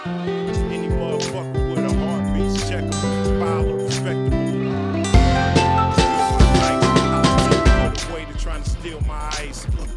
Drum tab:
CC |---------|---------|---------|---------|
HH |---------|---------|---------|---------|
SD |---------|---------|---------|---------|
BD |---------|---------|---------|---------|

CC |x--------|---------|---------|
HH |---x--x--|---------|---------|
SD |---o--o--|oo-oo-ooo|o--------|
BD |o--------|o--------|o--------|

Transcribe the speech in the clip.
Any motherfucker with a heartbeat's checkable, file or respectable feel my nights. Hollow tip for the way to trying to steal my ice.